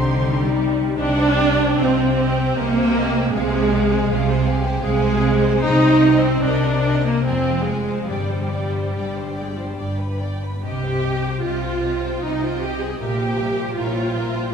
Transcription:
Already playing: C2 C3 D3 G3 C4 D#4 G4 C5 D#5 C6
0.29 D#4
0.47 C3
0.65 G3
0.97 C2 C3 D4 G4 D#5
1.19 C5 G5
1.39 C4 G4 D#5
1.59 C5 G5
1.78 C2 C3 C4 F4 G4 D#5
1.99 C5 G5
2.17 G4 C5 D#5
2.37 C5 G5
2.55 C2 C3 A#3 G4 G#4 D#5
2.76 C5 G5
2.94 C4 G4 D#5
3.14 C5 G5
3.32 C2 C3 G#3 G#4 F5
3.52 C5 G#5
3.71 C4 G#4 F5
3.90 C5 G#5
4.09 C2 C3 F4 G#4 F5
4.28 C5 G#5
4.46 G4 G#4 C5 F5
4.64 C5 G#5
4.82 C2 C3 G#3 G#4 F5
5.00 C5 G#5
5.22 C4 G#4 F5
5.27 C5
5.43 C5 G#5
5.63 C2 C3 D#4 D#5 G5
5.86 C5 D#5
6.04 C4 D#5 G5
6.23 C4 C5 D#5
6.42 C2 C3 D4 G4 D#5 G5
6.47 A#4
6.63 C5 D#5
6.84 C5 D#5 G5
7.05 A#3 C5 D#5
7.26 F1 F2 C4 G#4 G#5
7.47 C5 F5
7.67 G#3 C4 F4 G#4 G#5
7.87 C5 F5
8.09 G1 G2 G3 G4 D5 G5
8.30 C5 D5
8.52 G3 D5 G5
8.73 C5 D5
8.95 G1 G2 D4 D5 G5
9.15 C5 D5
9.37 G4 D5 G5
9.42 G#3
9.52 G3
9.57 C5 D5
9.61 F3
9.70 G3
9.77 G1 G2 D5 G5
9.97 B4 B5
10.19 B3 D4 D5 G5
10.42 B4 B5
10.63 C2 C3 G4 D#5
10.83 C5 G5
11.03 C4 G4 D#5
11.25 C5 G5
11.44 C2 C3 F4 G4 C5 D#5
11.63 C5 G5
11.83 G4 C5 D#5
12.03 C5 G5
12.23 C2 C3 D#4 G4 D#5
12.42 F4 C5 G5
12.62 C4 G4 D#5
12.81 G#4 C5 G5
13.00 A#1 A#2 G4 A#4 E5
13.20 C5 G5
13.39 G3 A#4 C5 E5
13.57 C5 G5
13.76 A#1 A#2 E4 F4 A#4 C#5 E5
13.96 C5 G5
14.16 G4 A#4 C5 E5
14.36 C5 G5

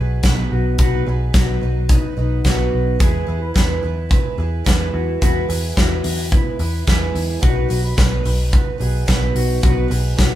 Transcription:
Already playing: B1 D#4 G#4 B4
0.00 F#3 B3
0.23 B1 B2 D#3 F#3 B3 D#4 B4, kick, snare, closed hi-hat
0.52 B1 F#4
0.78 B1 B2 D#3 F#3 B3 D#4 F#4 B4, kick, closed hi-hat
1.06 B1 F#3 B3 D#4 G#4 B4
1.33 B1 B2 D#3 F#3 B3 D#4 F#4 B4, kick, snare, closed hi-hat
1.61 B1 F#3 B3 D#4 B4
1.89 F#3 B3 D#4 B4, kick, closed hi-hat
2.17 B1 F#3 B3 D#4 B4
2.44 B1 B2 D#3 F#3 B3 D#4 F#4 B4, kick, snare, closed hi-hat
2.73 B1
2.99 E2 E3 G#3 B3 E4 G#4 B4, kick, closed hi-hat
3.27 E2 B3 E4 B4
3.42 B4
3.54 E2 E3 G#3 B3 E4 B4, kick, snare, closed hi-hat
3.83 E2 B3 E4 B4
4.09 G#3 B3 E4 B4, kick, closed hi-hat
4.38 E2 B3 E4 G#4 B4
4.65 E2 E3 G#3 B3 E4 B4, kick, snare, closed hi-hat
4.93 E2 F#4
5.21 E2 E3 G#3 B3 E4 F#4 B4, kick, closed hi-hat
5.49 E2 B3 E4 G#4 B4, open hi-hat
5.76 E2 E3 G#3 B3 E4 F#4 B4, kick, snare, closed hi-hat
6.04 E2 B3 E4 B4, open hi-hat
6.31 G#3 B3 E4 B4, kick, closed hi-hat
6.59 E2 B3 E4 B4, open hi-hat
6.87 E2 E3 G#3 B3 E4 G#4 B4, kick, snare, closed hi-hat
7.15 E2, open hi-hat
7.41 B1 B2 D#3 F#3 B3 D#4 F#4 B4, kick, closed hi-hat
7.69 B1 F#3 B3 D#4 B4, open hi-hat
7.84 B4
7.96 B1 B2 D#3 F#3 B3 D#4 B4, kick, snare, closed hi-hat
8.24 B1 F#3 B3 D#4 B4, open hi-hat
8.51 F#3 B3 D#4 B4, kick, closed hi-hat
8.78 B1 F#3 B3 D#4 G#4 B4, open hi-hat
9.06 B1 B2 D#3 F#3 B3 D#4 B4, kick, snare, closed hi-hat
9.35 B1 F#4, open hi-hat
9.61 B1 B2 D#3 F#3 B3 D#4 F#4 B4, kick, closed hi-hat
9.88 B1 F#3 B3 D#4 G#4 B4, open hi-hat
10.16 B1 B2 D#3 F#3 B3 D#4 F#4 B4, kick, snare, closed hi-hat

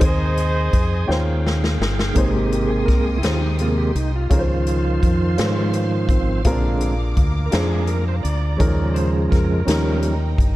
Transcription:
Already playing: D#5
0.00 D#2 D#3 C4 D#4 G#4 C5 G#5 D#6, kick, closed hi-hat
0.04 D#4 G#4 C5
0.38 closed hi-hat
0.73 F2, kick, closed hi-hat
1.07 D#2 D#3 C#4 F4 C5 G5, snare
1.11 F5
1.47 snare
1.64 snare
1.80 G1, snare
1.99 snare
2.13 G#1 G#2 C3 G#3 A#3 D#4 G4 G#4 G5 C6 D#6, kick, closed hi-hat
2.18 C5
2.33 G4
2.52 G4, closed hi-hat
2.67 G#4
2.86 C2 A#4, kick, closed hi-hat
2.90 snare
3.04 G#4
3.18 E4
3.22 D#2 D#4 F4 G4 G#4 C5, snare, closed hi-hat
3.42 D#4
3.59 C3 G#3 A#3 F4, closed hi-hat
3.78 G4
3.95 C2 D#4, closed hi-hat
4.16 F4
4.30 C#2 C#3 D#3 F3 C#4 F4 G#4 A#4 C5 F5 C6, kick, closed hi-hat
4.39 C5
4.67 F4, closed hi-hat
5.03 F2, kick, closed hi-hat
5.37 G#2 C#4 F4 G#4 B4, snare, closed hi-hat
5.46 C5
5.74 closed hi-hat
6.09 G#1 D#3 F3 C4, kick, closed hi-hat
6.45 A#1 A#2 D3 G#3 C4 F4 G#4 A#4 A#5 D6, kick, closed hi-hat
6.51 D4
6.81 closed hi-hat
7.17 D2, kick, closed hi-hat
7.46 A#4
7.51 F2 D4 F4 G#4 C5, snare, closed hi-hat
7.87 A#4, closed hi-hat
8.08 C5
8.23 D2 D5, closed hi-hat
8.56 C#3 D#3 F3 G#3 C#4 D#4 G#4 A#4, kick, closed hi-hat
8.60 D#2 D#4
8.94 C5, closed hi-hat
9.31 F2 A#4, kick, snare, closed hi-hat
9.65 D#2 D#3 F3 G3 C#4 D#4 G4 A#4 G5 A#5, closed hi-hat
9.69 snare
10.03 closed hi-hat
10.38 G1, kick, closed hi-hat

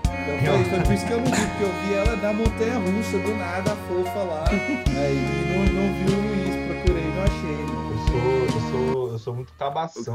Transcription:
0.04 F2 F3 F4 G#4 C#5 G#5, kick, closed hi-hat
0.08 C#4
0.45 F3 F4, closed hi-hat
0.85 F3 C#4, kick, closed hi-hat
1.25 F3 D#4, snare, closed hi-hat
1.65 closed hi-hat
2.05 kick, closed hi-hat
2.45 F#2 F#3 C#4 F#4 A#4 A#5, kick, closed hi-hat
2.85 F#3, closed hi-hat
3.25 F#3, closed hi-hat
3.66 F#3, snare, closed hi-hat
4.05 F5, closed hi-hat
4.46 F#4 D#5, kick, closed hi-hat
4.86 C#2 C#3 F4 G#4 C#5 G#5, kick, crash
5.25 G#3, ride
5.65 C#3, kick, ride
6.06 G#3, snare, ride
6.10 C#4
6.46 C#3, ride
6.86 C#2 G#3 D#4, kick, ride
7.27 D#2 D#3 F#4 A#4 D#5 A#5, kick, ride
7.68 D#3, ride
8.07 D#3, kick, ride
8.11 C4
8.48 D#3 A#3, snare, ride
8.87 D#3, ride

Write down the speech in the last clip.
Então foi, foi por isso que eu não vi, porque eu vi ela na montanha russa, do nada, a fofa lá. aí, e não, não vi o Luiz, procurei e não achei, mano. Eu sou, eu sou, eu sou muito cabação.